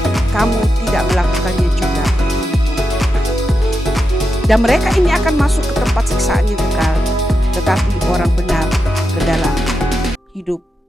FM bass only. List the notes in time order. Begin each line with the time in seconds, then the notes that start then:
0.05 F#2
0.39 F#1
0.87 F#1
1.24 F#1
1.58 F#1
1.82 F#1
2.19 F#1
2.77 F#1
3.14 F#1
3.49 F#1
3.86 F#1
4.20 F#1
4.68 F#1
5.05 F#1
5.39 F#1
5.76 F#1
6.11 F#1
6.58 F#1
6.95 F#1
7.30 F#1
7.66 F#2
8.01 F#1
8.49 F#1
8.85 F#2
9.20 E1
9.44 E1
9.81 E1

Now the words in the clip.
kamu tidak melakukannya juga untuk aku. Dan mereka ini akan masuk ke tempat siksaan yang kekal, tetapi orang benar ke dalam hidup